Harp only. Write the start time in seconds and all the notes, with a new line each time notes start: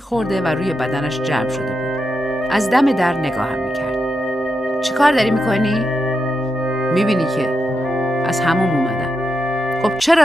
0.12 C3 C4
0.18 D#4 G4
5.18 C3
5.23 C4
5.27 D#4
5.31 G4
7.67 C3
7.72 B3
7.76 F4
7.81 G4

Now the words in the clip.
خورده و روی بدنش جمع شده بود. از دم در نگاهم می‌کرد. چی کار داری می‌کنی؟ می‌بینی که از هموم اومدم. خب چرا